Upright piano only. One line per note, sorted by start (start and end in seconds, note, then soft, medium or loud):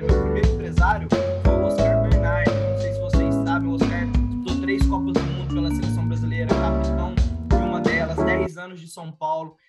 0.09 0.35 G3 medium
0.09 0.35 B3 medium
0.09 0.35 D4 medium
0.09 0.36 F#4 medium
1.44 1.70 G#3 medium
1.44 1.70 B3 medium
1.44 1.71 C#4 medium
1.44 1.71 E4 medium
1.78 2.20 G#3 medium
1.78 2.20 B3 medium
1.78 2.20 C#4 medium
1.78 2.21 E4 medium
3.13 3.39 G#3 medium
3.13 3.39 B3 medium
3.13 3.39 C#4 medium
3.13 3.39 E4 medium
6.49 6.99 G3 medium
6.49 7.00 A#3 medium
6.49 7.00 C#4 medium
6.49 7.00 E4 medium
7.51 8.01 G3 medium
7.51 8.01 A#3 medium
7.51 8.02 D4 medium
7.51 8.02 F4 medium
8.18 8.47 F#3 medium
8.18 8.47 A3 medium
8.18 8.47 C#4 medium
8.18 8.47 E4 medium